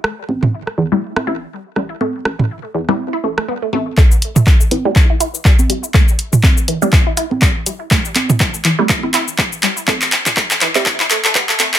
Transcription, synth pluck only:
X:1
M:4/4
L:1/16
Q:"Swing 16ths" 1/4=122
K:Am
V:1 name="Synth pluck"
A, z4 z E, G, z E E z3 G, z | A, z4 z E, G, z E A, A, B, A, A, z | A, z4 z E, G, z E E z3 G, z | A, z4 z E, G, z E E z3 G, z |
A, z4 z E, G, z E E z3 G, z | A, z4 z E, G, z E A, A, B, A, A, z |]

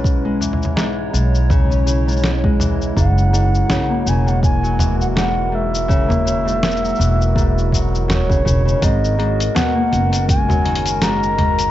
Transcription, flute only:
X:1
M:4/4
L:1/16
Q:"Swing 16ths" 1/4=82
K:F#mix
V:1 name="Flute"
z16 | f6 g f g3 f f2 e2- | e12 c4 | d4 f4 g4 a4 |]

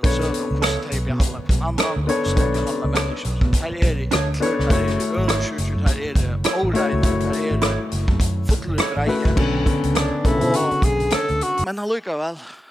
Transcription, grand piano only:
X:1
M:4/4
L:1/8
Q:"Swing 16ths" 1/4=103
K:Bdor
V:1 name="Grand piano"
[B,DAc]3 z4 [B,DAc] | [B,DAc]3 z4 [B,DAc] | [A,EFc]3 z4 [A,EFc] | [A,EFc]3 z4 [A,EFB] |
[D,B,CA] [D,B,CA] z [C,D,B,CA]3 z2 |]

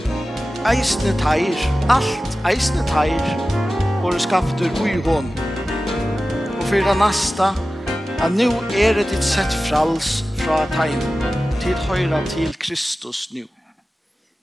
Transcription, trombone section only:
X:1
M:4/4
L:1/8
Q:"Swing" 1/4=192
K:Cphr
V:1 name="Trombone section"
[F,A,CE] [A,CDF]2 [A,CDF] [F,CDA] [E,A,CG] z2 | [_G,B,DF] [D,B,F_G]2 [D,F,B,G] [G,CE=A] [G,CE_A] z2 | [D,F,A,C] [F,A,B,D]2 [F,A,B,D]3 [A,B,DF] [F,B,DG]- | [F,B,DG] [F,=A,CE] [G,B,DF] [G,B,=EF]4 z |
[K:Cm] z8 | z8 | z8 | z8 |
z8 | z8 |]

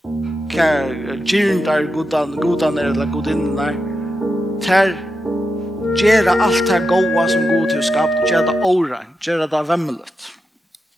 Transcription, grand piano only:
X:1
M:3/4
L:1/8
Q:1/4=63
K:Ebm
V:1 name="Grand piano"
E,, [G,EB]2 [G,EB]2 [G,EB] | E,, [A,=DB]2 [A,DB]2 [A,DB] | E,, [B,GB]2 [B,GB]2 [B,GB] |]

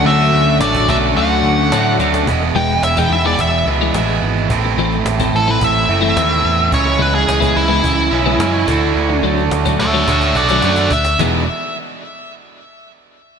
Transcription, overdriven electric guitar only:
X:1
M:4/4
L:1/8
Q:1/4=108
K:E
V:1 name="Overdriven electric guitar"
[=D,A,F]2 [D,A,=DF] [D,A,DF] [D,A,F]2 [D,A,DF] [D,A,DF] | [E,,B,,E,G,B,E]4- [E,,B,,E,G,B,E] [E,,B,,E,G,B,E] [E,,B,,E,G,B,E]2 | [A,,E,A,=CE]4- [A,,E,A,CE] [A,,E,A,CE] [A,,E,A,CE]2 | [C,E,G,CE]4- [C,E,G,CE] [C,E,G,CE] [C,E,G,CE] [=D,A,=DF]- |
[=D,A,=DF]4 [D,A,DF] [D,A,DF]2 z | [E,,B,,E,G,B,E] z6 z |]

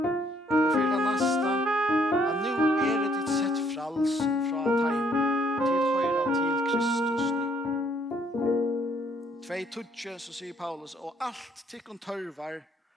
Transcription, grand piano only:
X:1
M:9/8
L:1/8
Q:3/8=87
K:Bbdor
V:1 name="Grand piano"
F2 E C2 C2 z E | F2 E D2 D2 z E | D2 B,2 D2 D2 F | D2 B,2 D2 D2 F |
[B,DFB]8- [B,DFB]- | [B,DFB]8- [B,DFB] |]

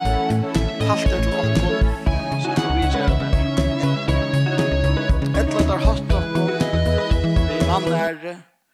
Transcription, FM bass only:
X:1
M:4/4
L:1/16
Q:1/4=119
K:C#m
V:1 name="FM bass" clef=bass
A,,, z A,, z A,,, z A,, z2 A,,, z A,, A,,, z A,,, z | C,, z C, z2 C,, C,, z C,, C, C,, z C,, z C, z | C,, z C, z2 C,, C,, z C,, C, C,, z D,, z B,,, z | E,, z E, z2 E,, E,, z E,, E, E,, z E,, z E, z |]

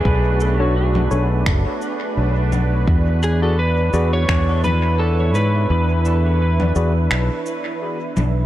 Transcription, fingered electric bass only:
X:1
M:4/4
L:1/8
Q:"Swing 16ths" 1/4=85
K:Emix
V:1 name="Fingered electric bass" clef=bass
B,,,3 B,,, F,,, z B,,,2 | E,,3 E,, E,,3 G,, | E,,3 E,, B,,, z2 B,,, |]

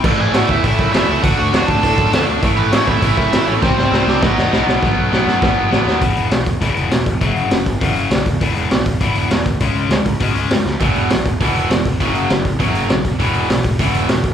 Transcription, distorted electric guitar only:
X:1
M:4/4
L:1/8
Q:1/4=201
K:Bmix
V:1 name="Distorted electric guitar" clef=bass
[A,,E,A,]2 [A,,E,A,]2 [A,,E,A,]2 [A,,E,A,]2 | [=D,A,=D]2 [D,A,D]2 [D,A,D]2 [D,A,D]2 | [A,,E,A,]2 [A,,E,A,]2 [A,,E,A,]2 [A,,E,A,]2 | [=C,=G,=C]2 [C,G,C]2 [B,,F,B,]2 [B,,F,B,]2 |
[B,,F,B,]2 [B,,F,B,]2 [B,,F,B,]2 [B,,F,B,]2 | [E,,B,,E,]2 [E,,B,,] z [E,,B,,E,]2 [E,,B,,] z | [F,,C,F,]2 [F,,C,] z [F,,C,F,]2 [F,,C,] z | [E,,B,,E,]2 [E,,B,,] z [E,,B,,E,]2 [E,,B,,] z |
[C,G,C]2 [C,G,] z [C,G,C]2 [C,G,] z | [E,,B,,E,]2 [E,,B,,] z [E,,B,,E,]2 [E,,B,,] z | [F,,C,F,]2 [F,,C,] z [F,,C,F,]2 [F,,C,] z | [E,,B,,E,]2 [E,,B,,] z [E,,B,,E,]2 [E,,B,,] z |]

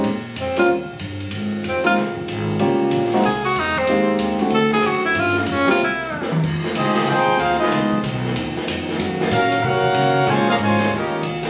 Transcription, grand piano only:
X:1
M:4/4
L:1/8
Q:"Swing" 1/4=188
K:Fm
V:1 name="Grand piano"
z3 [G,B,CDF] z4 | z3 [A,B,CEF] z4 | [G,B,DFG]3 [A,B,CE_G] z4 | [A,B,CEG]3 [=A,C=D=E_G] z4 |
z3 [G,B,C=EG] z4 | z8 | z8 | z8 |
z8 |]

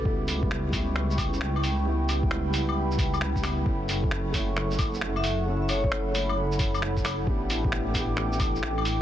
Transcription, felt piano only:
X:1
M:4/4
L:1/16
Q:"Swing 16ths" 1/4=133
K:F#phr
V:1 name="Felt piano"
[G,B,E]3 [G,B,E]3 [G,B,E]8- [G,B,E]2 | [G,B,E]3 [G,B,E]3 [G,B,E]8 [G,B,E]2 | [A,CE]3 [A,CE]3 [A,CE]8- [A,CE]2 | [A,CE]3 [A,CE]3 [A,CE]8- [A,CE]2 |
[B,DG]3 [B,DG]3 [B,DG]8- [B,DG]2 |]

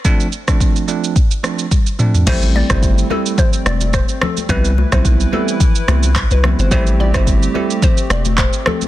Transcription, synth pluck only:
X:1
M:4/4
L:1/16
Q:"Swing 16ths" 1/4=108
K:Am
V:1 name="Synth pluck"
z16 | c z d c z2 A z c z d z c z A z | B2 z c z2 A z6 B z c | c z d c z2 A z c z d z c z A z |]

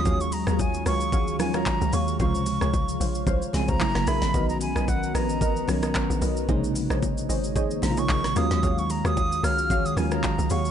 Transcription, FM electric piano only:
X:1
M:4/4
L:1/8
Q:"Swing 16ths" 1/4=112
K:Ebdor
V:1 name="FM electric piano" clef=bass
[E,G,A,DF]2 z3 [E,G,A,DF]2 z | [C,D,F,A,F]3 z2 [D,F,A,CA] [D,G,A,=A,B,_F]2 | [=D,E,G,_CGB]3 z2 [E,G,C_DB]2 z | [C,D,A,B,E]3 z2 [C,D,A,B,EF]2 [E,G,A,DF]- |
[E,G,A,DF]2 z3 [E,G,A,DF]2 z |]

